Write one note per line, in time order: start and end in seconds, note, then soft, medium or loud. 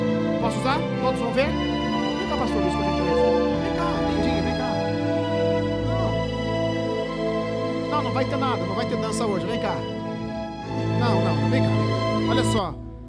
0.00 0.37 A1 soft
0.00 0.41 A2 medium
0.00 1.48 A2 soft
0.00 1.25 E3 medium
0.00 1.48 E3 soft
0.00 0.37 D4 soft
0.00 0.38 E4 soft
0.00 1.17 E4 soft
0.00 0.39 C5 medium
0.00 2.47 C5 soft
0.00 0.40 E5 medium
0.00 0.40 E5 soft
0.16 0.66 C5 soft
0.41 1.41 C2 soft
0.41 1.25 C4 soft
0.41 0.93 A4 soft
0.41 0.91 D5 medium
0.41 1.47 E5 soft
0.67 1.47 C5 soft
0.92 1.43 G4 soft
0.92 1.48 A4 soft
0.92 1.42 C5 medium
1.18 1.48 E4 soft
1.42 3.53 D2 medium
1.42 2.43 D2 soft
1.42 3.58 D3 soft
1.42 3.48 F3 soft
1.42 5.81 D4 soft
1.42 1.95 F4 medium
1.42 2.47 B4 medium
1.42 2.43 B5 medium
1.70 3.79 B3 soft
1.96 3.24 F4 soft
1.96 2.47 G4 soft
2.20 2.70 D5 soft
2.46 3.51 F4 medium
2.46 3.51 D5 soft
2.46 2.98 D5 soft
2.46 3.57 F5 soft
2.46 3.53 A5 medium
2.72 4.33 D5 soft
2.99 5.18 B4 soft
2.99 3.53 C5 medium
3.25 3.57 F4 soft
3.50 4.58 E1 soft
3.50 4.63 E2 medium
3.50 10.27 E3 medium
3.50 5.86 E3 medium
3.50 4.61 E4 soft
3.50 4.08 B4 medium
3.50 4.06 D5 medium
3.50 5.20 G#5 medium
3.80 5.86 B3 soft
4.07 5.47 E4 soft
4.07 4.62 G#4 soft
4.07 4.62 E5 soft
4.34 4.90 D5 soft
4.62 5.79 G#2 soft
4.62 5.79 E4 soft
4.62 5.79 B4 medium
4.62 7.06 E5 soft
4.62 5.79 E5 soft
4.91 5.86 D5 soft
5.19 5.86 B4 soft
5.19 5.79 B5 soft
5.49 6.43 E4 soft
5.80 7.03 A1 soft
5.80 8.28 A2 soft
5.80 10.42 A2 soft
5.80 10.28 C4 soft
5.80 10.38 E4 soft
5.80 10.04 A4 soft
5.80 10.38 E5 soft
5.80 7.04 B5 medium
6.13 8.57 E3 soft
6.45 7.98 E4 soft
6.76 7.38 C5 soft
7.07 9.43 E5 soft
7.07 9.44 C6 soft
7.39 9.14 C5 soft
7.69 10.03 A4 soft
8.00 8.85 E4 soft
8.29 10.62 A2 soft
8.58 10.69 E3 soft
8.87 10.34 E4 soft
9.15 9.73 C5 soft
9.44 11.70 E5 soft
9.44 10.00 B5 soft
9.75 11.44 C5 soft
10.04 12.21 A4 soft
10.04 10.63 G#5 soft
10.35 11.17 E4 soft
10.63 12.58 A1 medium
10.63 12.58 A2 medium
10.63 11.68 C4 soft
10.63 11.68 E4 soft
10.63 11.68 C5 soft
10.63 12.58 E5 soft
10.63 11.72 A5 medium
10.90 12.58 E3 soft
11.18 12.46 E4 soft
11.45 11.96 C5 soft
11.71 12.58 A3 soft
11.71 12.58 E4 soft
11.71 12.58 C5 soft
11.71 12.58 E5 soft
11.71 12.22 C6 medium
11.97 12.58 C5 soft
12.22 12.58 A4 soft
12.22 12.58 B5 medium
12.47 12.58 E4 soft